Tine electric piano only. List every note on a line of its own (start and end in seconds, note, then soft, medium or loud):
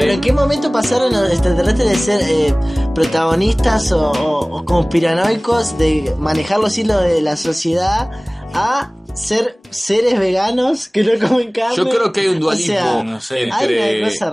0.56 0.96 A3 medium
0.56 0.96 B3 medium
0.56 0.96 D4 medium
0.56 0.96 F#4 medium
1.38 1.59 G3 medium
1.38 1.59 B3 medium
1.38 1.59 C#4 medium
1.38 1.59 E4 medium
1.81 2.25 G3 medium
1.81 2.25 B3 medium
1.81 2.25 C#4 medium
1.81 2.26 G4 medium
2.76 3.16 G3 medium
2.76 3.16 B3 medium
2.76 3.16 C#4 medium
2.76 3.16 E4 medium
3.59 3.79 F#3 medium
3.59 3.79 B3 medium
3.59 3.79 C#4 medium
3.59 3.79 E4 loud
4.02 4.33 F#3 loud
4.02 4.33 B3 medium
4.02 4.34 C#4 medium
4.02 4.34 E4 loud
4.69 5.21 F#3 medium
4.69 5.21 B3 medium
4.69 4.97 C#4 medium
4.69 4.97 E4 loud
4.97 5.12 A4 medium
4.97 5.11 D5 medium
5.13 5.24 F#4 medium
5.13 5.24 B4 medium
5.25 5.39 E4 medium
5.25 5.39 A4 medium
5.40 5.66 C#4 medium
5.40 5.52 F#4 medium
5.52 6.07 G3 medium
5.52 6.07 A3 medium
5.52 6.07 D4 medium
5.52 6.07 F#4 loud
6.22 6.54 G3 medium
6.22 6.54 A3 medium
6.22 6.54 D4 medium
6.22 6.54 F#4 medium
6.89 7.41 G3 medium
6.89 7.41 A3 medium
6.89 7.41 D4 medium
6.89 7.41 F#4 loud
7.99 8.19 A3 loud
7.99 8.20 B3 medium
7.99 8.20 D4 medium
7.99 8.20 F#4 loud
8.42 8.74 A3 medium
8.42 8.74 B3 medium
8.42 8.74 D4 medium
8.42 8.74 F#4 loud
9.09 9.61 A3 medium
9.09 9.61 B3 medium
9.09 9.61 D4 medium
9.09 9.61 F#4 loud
10.19 10.39 B3 medium
10.19 10.40 C#4 medium
10.19 10.40 E4 medium
10.19 10.40 G4 loud
10.62 10.94 B3 medium
10.62 10.94 C#4 medium
10.62 10.94 E4 medium
10.62 10.94 G4 loud
11.02 11.28 B5 medium
11.29 11.81 B3 medium
11.29 11.81 C#4 medium
11.29 11.81 E4 medium
11.29 11.37 F#4 medium
11.29 11.44 A5 medium
11.37 11.85 G4 loud
11.45 11.56 G5 medium
11.57 11.82 F#5 medium
11.84 12.10 E5 medium
12.12 12.38 E5 medium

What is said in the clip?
Pero ¿en qué momento pasaron los extraterrestres de ser eh, protagonistas o, o- o conspiranoicos de manejar los hilos de la sociedad a ser seres veganos que no comen carne? yo creo que hay un O dualismo sea, no sé. hay entre